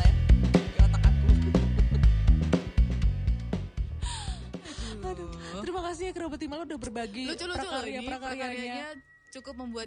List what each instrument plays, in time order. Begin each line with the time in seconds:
0.05 fingered electric bass E1, kick, hi-hat pedal, ride
0.29 fingered electric bass B1, kick, ride
0.43 snare
0.54 snare, ride
0.67 muted fingered electric bass stroke
0.79 fingered electric bass G#1, kick, ride
1.04 fingered electric bass C#2, kick, ride
1.29 fingered electric bass E2, kick, ride
1.42 ride
1.54 fingered electric bass B1, snare, ride
1.79 kick, ride
1.91 fingered electric bass C#2
2.03 fingered electric bass G#1, kick, ride
2.27 fingered electric bass D#2, kick, ride
2.41 snare
2.53 snare, ride
2.66 muted fingered electric bass stroke
2.78 fingered electric bass B1, kick, ride
2.90 snare
3.02 fingered electric bass F#1, kick, ride
3.27 fingered electric bass A#1, kick, ride
3.40 ride
3.53 fingered electric bass F#1, snare, ride
3.77 fingered electric bass E1, kick, ride
3.90 fingered electric bass D#1
4.03 fingered electric bass E1, kick, ride
4.16 ride
4.27 fingered electric bass B1, kick, ride
4.42 snare
4.53 snare, ride
4.65 muted fingered electric bass stroke
4.78 fingered electric bass G#1, kick, ride
4.92 snare
5.03 fingered electric bass C#2, kick, ride
5.28 fingered electric bass E2, kick, ride
5.41 ride
5.53 fingered electric bass B1, snare, ride
5.78 fingered electric bass F#1, kick, ride
5.90 fingered electric bass G1
6.03 fingered electric bass G#1, kick, ride
6.27 fingered electric bass D#2, kick, ride
6.41 snare
6.52 snare, ride
6.64 muted fingered electric bass stroke
6.77 fingered electric bass B1, kick, ride
6.91 snare
7.01 fingered electric bass F#1, kick, ride
7.26 fingered electric bass A#1, kick, ride
7.39 ride
7.51 fingered electric bass F#1
7.75 fingered electric bass E1
7.88 fingered electric bass F1, snare